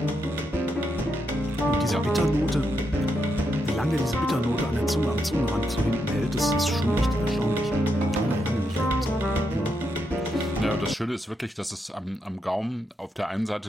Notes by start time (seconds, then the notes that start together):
Already playing: D#2 D#3
0.00 D3 G#3 D4
0.08 high bongo, high timbale, long guiro, maracas
0.23 F3 G3 C#4, high bongo, high conga, high timbale, maracas
0.38 high bongo, high conga, high timbale, low timbale, short guiro, claves, maracas
0.53 D#2 F3 G3 C4, high bongo, high conga, short guiro, maracas
0.68 high bongo, high conga, high timbale, long guiro, maracas
0.75 F3 G3 C#4
0.83 high bongo, high conga, high timbale, claves, maracas
0.98 A#1, high bongo, low bongo, high conga, low timbale, short guiro, maracas
1.06 F3 G3 D#4
1.13 high timbale, short guiro, maracas
1.28 D3 G#3 C4, high bongo, high timbale, long guiro, claves, maracas
1.43 high bongo, maracas
1.58 D3 G#3 A#3 D4, high bongo, high conga, high timbale, low timbale, short guiro, maracas
1.73 F2, high bongo, high conga, low conga, high timbale, short guiro, claves, maracas
1.88 D3 G#3 A#3, high bongo, high conga, long guiro, maracas
2.03 G#3, high bongo, high conga, high timbale, maracas
2.10 D3 G#3 C4
2.18 A#1, high bongo, low bongo, high conga, high timbale, low timbale, short guiro, claves, maracas
2.33 G3, high conga, short guiro, maracas
2.41 D3 G#3 C4
2.48 high bongo, high timbale, long guiro, maracas
2.63 D3 G#3 C4, high bongo, high conga, high timbale, maracas
2.78 high bongo, high conga, high timbale, low timbale, short guiro, claves, maracas
2.92 F2 D3 G#3 C4, high bongo, short guiro, maracas
3.08 high bongo, high timbale, long guiro, maracas
3.16 D3 G#3 D4
3.22 high bongo, high timbale, claves, maracas
3.37 D#2, high bongo, low bongo, high conga, low timbale, short guiro, maracas
3.46 D3 G#3 C4
3.53 high timbale, short guiro, maracas
3.67 F3 G3 C#4, high bongo, high timbale, long guiro, claves, maracas
3.76 A3
3.83 A#3, high bongo, high conga, maracas
3.98 F3 G3 C#4, high bongo, high conga, high timbale, low timbale, short guiro, maracas
4.12 D#2 C4, high bongo, high conga, low conga, high timbale, short guiro, claves, maracas
4.28 F3 G3 C#4, high bongo, high conga, long guiro, maracas
4.36 G#3
4.43 A#3, high bongo, high conga, high timbale, maracas
4.51 F3 G3 A#3
4.58 D#2, high bongo, low bongo, high conga, high timbale, low timbale, short guiro, claves, maracas
4.73 G#3, high conga, short guiro, maracas
4.81 F3 G3 C#4
4.88 high bongo, high conga, high timbale, long guiro, maracas
5.03 F3 G3 C#4, high bongo, high conga, high timbale, maracas
5.18 G3, high bongo, high conga, high timbale, low timbale, short guiro, claves, maracas
5.33 A#1 F3 G3 A#3 C#4, high bongo, high conga, short guiro, maracas
5.48 high bongo, high conga, high timbale, long guiro, maracas
5.55 F3 G3 C#4
5.63 high bongo, high conga, high timbale, claves, maracas
5.77 A#1, high bongo, low bongo, high conga, low timbale, short guiro, maracas
5.85 F3 G3 C#4
5.93 high conga, high timbale, short guiro, maracas
6.07 D3 G#3 C4, high bongo, high conga, high timbale, long guiro, claves, maracas
6.23 high bongo, maracas
6.37 D3 G#3 A#3 D4, high bongo, high conga, high timbale, low timbale, short guiro, maracas
6.52 F2, high bongo, high conga, low conga, high timbale, short guiro, claves, maracas
6.67 D3 G#3 A#3, high bongo, high conga, low conga, long guiro, maracas
6.82 G#3, high bongo, high timbale, maracas
6.89 D3 G#3 A#3
6.97 A#1 C4, high bongo, low bongo, high conga, high timbale, low timbale, short guiro, claves, maracas
7.12 G#3, high conga, short guiro, maracas
7.19 D3 G#3 C4
7.27 high bongo, high timbale, long guiro, maracas
7.42 D3 G#3 D4, high bongo, high conga, high timbale, maracas
7.57 high bongo, high conga, high timbale, low timbale, short guiro, claves, maracas
7.71 F2 D3 G#3 C4, high bongo, high conga, short guiro, maracas
7.86 high bongo, high timbale, long guiro, maracas
7.94 D3 G#3 C4
8.01 G#5, high bongo, high conga, high timbale, claves, maracas
8.16 F2 F5, high bongo, low bongo, high conga, high timbale, short guiro, maracas
8.23 D3 G#3 A#3
8.31 C5, low timbale, short guiro, maracas
8.46 D#3 G3 A3, high bongo, high timbale, long guiro, claves, maracas
8.61 high bongo, high conga, maracas
8.75 D#3 G3 C4, high bongo, high conga, high timbale, low timbale, short guiro, maracas
8.90 C2, high bongo, high conga, low conga, high timbale, short guiro, claves, maracas
9.05 D#3 G3 A3, high bongo, high conga, long guiro, maracas
9.20 G3, high bongo, high conga, high timbale, maracas
9.28 D#3 G3 A3
9.36 D#2, high bongo, low bongo, high conga, high timbale, low timbale, short guiro, claves, maracas
9.50 F3, high conga, short guiro, maracas
9.58 D#3 G3 A3
9.65 high bongo, high conga, high timbale, long guiro, maracas
9.81 F3 G3 C#4, high bongo, high conga, high timbale, maracas
9.95 high bongo, high conga, high timbale, low timbale, short guiro, claves, maracas
10.10 D#2 F3 G3 A#3, high bongo, high conga, short guiro, maracas
10.25 high bongo, high conga, high timbale, long guiro, maracas
10.33 F3 G3 C#4
10.40 high bongo, high conga, high timbale, claves, maracas
10.55 A#1 G5, high bongo, low bongo, high conga, low timbale, short guiro, maracas
10.62 F3 G3 C#4
10.70 D#5, high conga, high timbale, short guiro, maracas
10.85 D3 G#3 C4, high bongo, high conga, high timbale, long guiro, claves, maracas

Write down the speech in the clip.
Und diese Ja. Bitternote, wie lange der diese Bitternote an der Zunge am Zungenrand so hinten hält, das ist schon echt erstaunlich. Lange nicht gehabt, so was. Ja, und das Schöne ist wirklich, dass es am, am Gaumen auf der einen Seite